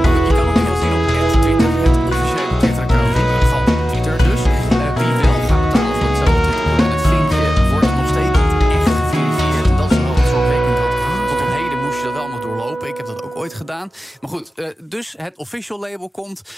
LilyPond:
<<
  \new Staff \with { instrumentName = "Trumpet" } { \time 4/4 \key b \major \tempo 4 = 116 fis'8 gis'2~ gis'8 dis'8 e'8 | fis'4 r8 ais'8 b'4. r8 | r4 fis'8 ais'8 gis'8 fis'8 gis'4 | ais'4 cis''4 dis''4 fis'4 |
gis'4 fis'8 fis'4. r8 b'8~ | b'1~ | b'1 | }
  \new Staff \with { instrumentName = "Clean electric guitar" } { \time 4/4 \key b \major <gis' b'>8 <e' gis'>8 <b fis'>8 <cis' e'>8 <e' gis'>4 <dis' fis'>4 | <fis' b'>8 <e' gis'>8 <dis' fis'>8 <cis' e'>8 <b dis'>4 <dis' fis'>4 | <fis' b'>8 <e' gis'>8 <dis' fis'>8 <cis' e'>8 <b dis'>4 <dis' fis'>4 | <fis' ais'>8 <e' gis'>8 <dis' fis'>8 <cis' e'>8 <ais dis'>4 <dis' fis'>4 |
<fis' ais'>8 <e' gis'>8 <dis' fis'>8 <e' gis'>8 <dis' fis'>4 <fis' ais'>8 fis'8~ | fis'2. r4 | r1 | }
  \new Staff \with { instrumentName = "Twelve-string acoustic guitar" } { \time 4/4 \key b \major <e gis b e'>8. <gis b e'>8. <e gis b e'>8. <e gis b e'>8. <e gis b e'>8 <b, fis ais dis'>8~ | <b, fis ais dis'>8. <fis ais dis'>8. <b, fis ais dis'>8. <b, fis dis'>8. <b, fis ais dis'>4 | <b, fis ais dis'>8. <fis ais dis'>8. <b, fis ais dis'>8. <b, fis ais dis'>8. <b, fis ais dis'>4 | <dis fis ais dis'>8. <fis ais dis'>8. <dis fis ais dis'>8. <dis fis ais dis'>8. <dis fis ais dis'>4 |
<dis fis ais dis'>8. <fis ais dis'>8. <dis fis ais dis'>8. <dis fis ais dis'>8. <dis fis ais dis'>8 <b, fis b dis'>8~ | <b, fis b dis'>1~ | <b, fis b dis'>1 | }
  \new Staff \with { instrumentName = "Picked electric bass" } { \clef bass \time 4/4 \key b \major e,,8 r16 e,,16 e,,8 e,8 e,,8 gis,,8 e,,8 b,,8~ | b,,8 r16 b,,16 b,,8 b,8 b,,8 b,,8 dis,8 ais,,8 | b,,8 r16 b,,16 b,,8 b,8 b,,8 dis,8 ais,,8 cis,8 | dis,8 r16 dis,16 dis,8 dis8 dis,8 fis,8 cis,8 cis,8 |
dis,8 r16 dis,16 dis,8 dis8 dis,8 fis,8 dis,8 b,,8~ | b,,1~ | b,,1 | }
  \new DrumStaff \with { instrumentName = "Drums" } \drummode { \time 4/4 <bd cymr>8 <bd cymr>8 <cymr sn>8 cymr8 cymr8 <bd cymr>8 <cymr sn>8 <bd cymr>8 | cymr8 cymr8 <cymr sn>8 <bd cymr>8 cymr8 <bd cymr>8 <cymr sn>8 cymr8 | <bd cymr>8 <bd cymr>8 <cymr sn>8 cymr8 <bd cymr>8 <bd cymr>8 <cymr sn>8 cymr8 | <bd cymr>8 cymr8 <cymr sn>8 <bd cymr>8 cymr8 <bd cymr>8 <cymr sn>8 cymr8 |
<bd cymr>8 <bd cymr>8 <cymr sn>8 cymr8 cymr8 <bd cymr>8 <cymr sn>8 <cymc bd>8 | r4 r4 r4 r4 | r4 r4 r4 r4 | }
>>